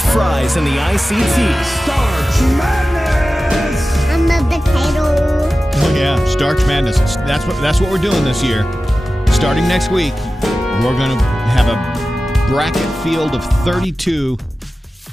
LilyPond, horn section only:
\new Staff \with { instrumentName = "Horn section" } { \time 6/8 \key aes \mixolydian \tempo 4. = 52 << { r4. f'4 bes'8 | aes'8 aes'8 bes'8 aes'4 r8 | f'8 ges'8 aes'8 ges'4. | f'4. ges'4 ges'8 |
aes'4 r8 bes'4 ces''8~ | ces''8 aes'4 f'4 f'8 | } \\ { r4. <aes ces'>4. | f'4. <d' f'>4. | <bes des'>4. <bes des'>4. | <bes c'>4. <bes c'>4. |
<c' ees'>4. <ees' ges'>4 <d' aes'>8~ | <d' aes'>8 <ces' d'>4 <aes d'>4 des'8 | } >> }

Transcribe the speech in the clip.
fries in the ICT. Starch Madness! I'm a potato. Oh yeah, Starch Madness. That's what that's what we're doing this year. Starting next week, we're going to have a bracket field of 32